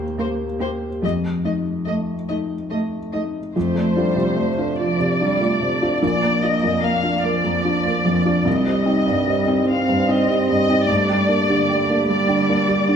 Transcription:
Already playing: D#2 A#3 G4
0.18 A#3 C5
0.59 A#3 G4 C5
1.02 F2 A3 D#5
1.44 A3 D#4 D#5
1.86 A3 D#5
2.29 A3 D#4 D#5
2.70 A3 D#5
3.12 A3 D#4 D#5
3.54 F2 A3 F4 C5
3.75 A3 D5
3.96 G3 D4 F4 A4
4.16 C3 F4
4.36 F3 A3 D5
4.58 D4 F4 A4
4.80 F3 F4 D5
5.00 C3 D5
5.20 G3 D4 F4
5.40 A3 F4
5.60 C3 A3 C5
5.81 D4 F4 C5
6.02 A#1 A#3 A#4 D5
6.22 A#3 A#5
6.42 D4 F4 D5 D#5
6.63 F2 A#4
6.83 A#3 F5 A#5
7.03 D4 F4 D5
7.22 F3 A#4 D5
7.44 F2 A#5
7.64 D4 F4
7.86 A#3 A#4
8.05 F2 F5
8.26 D4 F4 F5
8.45 C2 G3 C4 D#5
8.65 G3 C5
8.86 C4 D#4
9.08 G2 C4
9.27 G3 C5
9.48 C4 D#4
9.67 C4 F5
9.88 G2 C5
10.08 C4 D#4 D#5
10.28 G3 C4
10.48 G2 G4 D#5
10.69 C4 D#4 G4
10.88 G2 A3 G4 D5
11.09 G3 G5
11.29 A#3 D4 A#4
11.49 D3 G4
11.69 G3 G5
11.89 A#3 D4 A#4
12.08 G3 G4 D5
12.28 D3 G5
12.49 A#3 D4
12.67 G3 G4
12.88 D3 D5

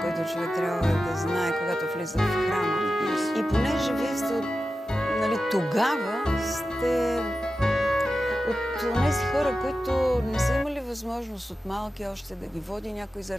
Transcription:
Already playing: E4 A4 C#5 E5
0.36 E4 A4 C#5 E5
0.47 F#4
0.67 G#4 A4
0.81 G1 D#4 G4 A#4 D#5 G5
0.93 F4
1.14 G4
1.27 G4 A#4 D#5 G5
1.51 A#4 D#5 G5
1.71 G4 A#4 D#5 G5
2.15 G#1 F#4 G#4 C5 D#5
2.27 F#4
2.51 G#4
2.62 F#4 G#4 C5 D#5
3.06 D#4 F#4 G#4 C5 D#5
3.51 C#2 C#4 E4 G#4 C#5
3.55 E5
3.97 E4 G#4 C#5 E5
4.22 G#4 C#5 E5
4.42 E4 G#4 C#5 E5
4.88 G#1 D#4 G#4 B4 C#5 D#5
5.33 D#4 G#4 B4 D#5
5.59 G#4 B4 D#5
5.79 D#4 G#4 A#4 B4 D#5
6.06 G#4
6.25 C#2 E4 G#4 C#5 E5
6.54 E4
6.70 E4 G#4 C#5 E5
7.16 E4 G#4 C#5 E5
7.43 G#4 C#5 E5
7.59 G#1 D#4 G#4 B4 C#5 D#5
8.05 D#4 G#4 B4 D#5
8.29 G#4 B4 D#5
8.50 D#4 G#4 A#4 B4 D#5
8.74 G#4 B4 D#5
8.91 F#4 A#4
8.96 F#1 G#4 C#5 F#5
9.42 F#4 A#4 C#5 F#5
9.88 D#2 F#4 A#4 C#5 F#5
10.13 C#2
10.33 B1 D#4 B4 C#5 D#5 F#5

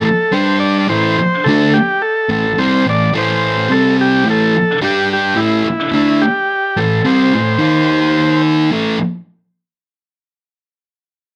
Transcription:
0.04 A4, muted distorted electric guitar stroke
0.32 G3 D4 G4 C5
0.60 D5
0.79 D5
0.88 A2 E3 A3 C5
1.19 muted distorted electric guitar stroke
1.44 D3 A3 A4
1.48 D4
1.73 G4
2.02 A4
2.29 A2 E3 A4
2.58 C3 G3 C4 C5
2.85 A2 E3
2.90 D5
3.13 A2 E3 A3
3.18 C5
3.69 C3 G3 C4 A4
4.01 G4
4.25 A2 E3 A3
4.30 A4
4.54 muted distorted electric guitar stroke
4.81 G3 D4 G4
5.13 G4
5.35 A2 E3 A3 E4
5.65 muted distorted electric guitar stroke
5.92 D3 A3 D4 E4
6.21 G4
6.77 A2 E3 A4
7.05 C3 G3 C4 C5
7.34 A2 E3
7.59 D#3 A#3 D#4
8.71 A2 E3 A3

